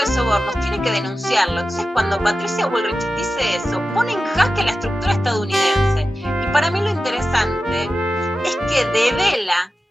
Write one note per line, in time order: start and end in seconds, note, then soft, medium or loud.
0.06 0.38 C2 medium
0.06 0.31 C3 medium
0.06 0.31 G3 medium
0.06 0.30 C4 medium
0.06 0.30 E4 medium
0.06 0.29 G4 medium
0.06 0.55 C5 medium
0.30 0.54 C4 soft
0.30 0.54 E4 soft
0.30 0.53 G4 soft
0.53 0.69 C2 medium
0.53 0.76 G3 medium
0.53 0.76 C4 medium
0.53 0.75 E4 medium
0.53 0.76 F4 medium
0.53 0.75 G4 soft
0.76 1.03 C3 soft
0.76 1.24 C3 medium
0.76 1.01 G3 medium
0.76 1.01 C4 medium
0.76 1.02 E4 medium
0.76 1.00 E4 medium
0.76 1.02 G4 medium
1.02 1.25 G3 medium
1.02 1.25 C4 medium
1.02 1.25 E4 medium
1.02 1.25 G4 medium
1.23 1.47 C4 soft
1.23 1.47 E4 soft
1.23 1.34 G4 medium
1.23 1.48 G4 soft
1.46 1.79 F2 medium
1.46 1.73 F3 medium
1.46 1.74 C4 medium
1.46 1.71 F4 medium
1.46 1.74 F4 medium
1.46 1.73 A4 medium
1.72 1.97 F4 medium
1.72 1.97 F4 soft
1.72 1.97 A4 soft
1.76 1.95 C4 soft
1.95 2.12 F2 medium
1.95 2.19 F3 soft
1.95 2.19 C4 soft
1.95 2.19 F4 medium
1.95 2.19 G4 medium
1.95 2.18 A4 medium
1.95 2.23 A#4 medium
2.18 2.67 F3 medium
2.18 2.45 F3 medium
2.18 2.45 C4 medium
2.18 2.70 F4 medium
2.18 2.45 F4 soft
2.18 2.45 A4 medium
2.18 2.70 A4 medium
2.46 2.69 F3 medium
2.46 2.69 C4 soft
2.46 2.68 F4 soft
2.46 2.67 A4 medium
2.68 2.91 C4 soft
2.68 2.92 F4 soft
2.68 2.92 A4 soft
2.68 2.94 A4 medium
2.68 2.93 C5 medium
2.91 3.24 A#1 medium
2.91 3.17 A#2 soft
2.91 3.18 D3 medium
2.91 3.17 F3 soft
2.91 3.16 A#3 medium
2.91 3.16 D4 medium
2.91 3.15 A#4 medium
2.91 3.39 A#4 medium
2.91 3.41 D5 medium
3.17 3.38 F3 soft
3.17 3.38 A#3 soft
3.17 3.39 D4 soft
3.17 3.39 A#4 soft
3.39 3.56 A#1 medium
3.39 3.62 F3 medium
3.39 3.62 A#3 soft
3.39 3.62 D4 soft
3.39 3.66 F4 medium
3.39 3.66 A4 medium
3.39 3.62 A#4 medium
3.63 3.90 A#2 soft
3.63 4.11 A#2 medium
3.63 3.90 D3 medium
3.63 3.87 F3 medium
3.63 3.87 A#3 soft
3.63 3.88 D4 medium
3.63 4.15 D4 medium
3.63 4.14 F4 medium
3.63 3.88 A#4 medium
3.88 4.11 F3 medium
3.88 4.10 A#3 medium
3.88 4.10 D4 medium
3.88 4.10 A#4 medium
4.11 4.33 F3 soft
4.11 4.33 A#3 soft
4.11 4.34 D4 soft
4.11 4.38 D#4 medium
4.11 4.36 G4 medium
4.11 4.34 A#4 soft
4.33 4.67 G1 medium
4.33 4.60 G2 soft
4.33 4.60 D3 soft
4.33 4.59 F3 medium
4.33 4.58 A#3 medium
4.33 4.58 D4 medium
4.33 4.86 F4 medium
4.33 4.58 G4 medium
4.33 4.85 A#4 medium
4.59 4.81 F3 soft
4.59 4.81 A#3 soft
4.59 4.81 D4 soft
4.59 4.82 G4 soft
4.82 4.98 G1 medium
4.82 5.05 F3 medium
4.82 5.04 A#3 medium
4.82 5.04 D4 medium
4.82 5.29 D4 medium
4.82 5.29 F4 medium
4.82 5.04 G4 medium
5.05 5.51 G2 medium
5.05 5.31 G2 medium
5.05 5.31 D3 soft
5.05 5.28 F3 medium
5.05 5.29 A#3 medium
5.05 5.30 D4 medium
5.05 5.30 G4 medium
5.29 5.53 F3 medium
5.29 5.52 A#3 medium
5.29 5.52 D4 medium
5.29 5.51 G4 medium
5.52 5.75 F3 soft
5.52 5.75 A#3 soft
5.52 5.75 D4 soft
5.52 5.74 G4 soft
5.52 5.97 G4 loud
5.52 5.98 C5 medium
5.75 6.07 G1 medium
5.75 6.01 G2 medium
5.75 6.01 D#3 medium
5.75 6.01 G3 medium
5.75 6.01 C4 medium
5.75 6.01 D#4 medium
5.75 6.00 G4 medium
6.02 6.23 G3 soft
6.02 6.24 C4 soft
6.02 6.24 D#4 soft
6.02 6.24 G4 soft
6.24 6.39 G1 medium
6.24 6.46 G3 medium
6.24 6.45 C4 medium
6.24 6.45 D#4 medium
6.24 6.68 F4 medium
6.24 6.45 G4 medium
6.24 6.68 C5 medium
6.46 6.72 G2 medium
6.46 6.93 G2 medium
6.46 6.72 D#3 medium
6.46 6.70 G3 medium
6.46 6.71 C4 medium
6.46 6.71 D#4 medium
6.46 6.71 G4 medium
6.70 6.94 G3 medium
6.70 6.95 C4 soft
6.70 6.94 D#4 medium
6.70 6.92 F4 medium
6.70 6.93 A4 medium
6.74 6.94 G4 medium
6.93 7.17 G3 soft
6.93 7.17 C4 soft
6.93 7.17 D#4 medium
6.93 7.18 D#4 soft
6.93 7.18 G4 medium
7.15 7.50 F1 medium
7.15 7.44 F3 medium
7.15 7.43 C4 medium
7.15 7.42 F4 medium
7.15 7.42 A4 medium
7.15 7.41 A4 medium
7.41 7.65 C4 soft
7.41 7.65 F4 soft
7.41 7.62 A4 medium
7.41 7.66 A4 medium
7.41 7.61 C5 medium
7.62 7.88 F3 soft
7.62 7.84 A#4 medium
7.62 7.85 D5 medium
7.66 7.82 F1 medium
7.66 7.87 C4 medium
7.66 7.87 F4 medium
7.66 7.86 A4 medium
7.85 8.15 C4 soft
7.85 8.15 F4 medium
7.85 8.38 A4 medium
7.85 8.15 A4 medium
7.85 8.36 C5 medium
7.89 8.37 F2 medium
7.89 8.14 F3 soft
8.15 8.39 F3 soft
8.15 8.38 C4 soft
8.15 8.38 F4 soft
8.15 8.37 A4 soft
8.35 8.61 A4 soft
8.35 8.59 C5 medium
8.35 8.60 D#5 medium
8.39 8.60 C4 soft
8.39 8.60 F4 soft
8.58 8.87 A#2 soft
8.58 8.88 D3 soft
8.58 8.88 F3 soft
8.58 8.87 A#3 medium
8.58 8.87 D4 medium
8.58 8.86 A#4 soft
8.58 9.08 D5 medium
8.58 9.09 F5 medium
8.62 8.94 A#1 medium
8.87 9.09 F3 soft
8.87 9.10 A#3 soft
8.87 9.10 D4 soft
8.87 9.11 A#4 medium
9.07 9.34 F3 soft
9.07 9.29 A#4 medium
9.07 9.31 D5 medium
9.11 9.27 A#1 medium
9.11 9.34 A#3 medium
9.11 9.33 D4 medium
9.11 9.33 A#4 medium
9.30 9.34 G4 medium